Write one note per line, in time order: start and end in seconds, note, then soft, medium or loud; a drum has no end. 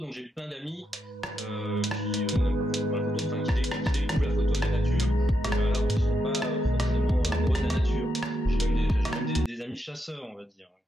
0.56 4.13 G#2 medium
0.56 4.13 G#3 medium
0.56 4.13 D#4 medium
0.56 4.13 B4 medium
0.56 4.19 B4 medium
0.93 closed hi-hat medium
1.23 cross-stick loud
1.38 closed hi-hat medium
1.84 closed hi-hat medium
1.91 cross-stick medium
2.14 closed hi-hat soft
2.29 4.11 D#3 medium
2.29 closed hi-hat medium
2.36 4.14 B3 medium
2.36 kick loud
2.40 4.16 G#4 medium
2.74 closed hi-hat medium
3.19 closed hi-hat medium
3.48 kick medium
3.48 cross-stick medium
3.64 closed hi-hat medium
3.71 cross-stick medium
3.86 kick loud
3.86 cross-stick medium
3.94 closed hi-hat soft
4.09 5.70 D#3 medium
4.09 cross-stick medium
4.09 closed hi-hat medium
4.16 4.86 G#1 loud
4.16 7.74 G#3 medium
4.16 5.72 B3 medium
4.16 7.74 G#4 medium
4.16 7.74 B4 medium
4.16 7.74 D#5 medium
4.16 9.46 A#5 medium
4.16 kick loud
4.20 5.74 G#4 medium
4.55 closed hi-hat medium
4.62 cross-stick loud
4.84 5.30 B1 medium
5.00 closed hi-hat medium
5.29 5.87 G#1 medium
5.29 kick loud
5.44 cross-stick medium
5.44 closed hi-hat medium
5.52 cross-stick medium
5.73 5.92 D#3 medium
5.73 5.96 B3 medium
5.73 closed hi-hat soft
5.77 5.97 G#4 medium
5.89 6.18 G#2 loud
5.89 closed hi-hat medium
5.93 7.51 D#3 medium
5.93 kick loud
5.98 7.53 B3 medium
5.98 7.55 G#4 medium
6.35 closed hi-hat medium
6.42 cross-stick loud
6.64 7.11 B1 loud
6.80 cross-stick medium
6.80 closed hi-hat medium
7.09 7.76 D#2 medium
7.09 kick loud
7.25 closed hi-hat medium
7.32 cross-stick loud
7.47 kick loud
7.53 7.73 D#3 medium
7.53 7.76 B3 medium
7.53 cross-stick medium
7.53 closed hi-hat soft
7.57 7.77 G#4 medium
7.70 9.32 D#3 medium
7.70 cross-stick medium
7.70 closed hi-hat medium
7.77 9.46 D#3 medium
7.77 9.34 A#3 medium
7.77 9.46 D#4 medium
7.77 9.46 A#4 medium
7.77 9.46 F#5 medium
7.77 kick loud
7.82 9.36 F#4 medium
8.15 closed hi-hat medium
8.23 cross-stick loud
8.45 8.89 D#1 loud
8.60 closed hi-hat medium
8.90 kick loud
9.05 cross-stick medium
9.05 closed hi-hat medium
9.13 cross-stick loud
9.34 9.46 C#2 loud
9.34 9.46 D#3 medium
9.34 9.46 A#3 medium
9.34 closed hi-hat soft
9.38 9.46 F#4 medium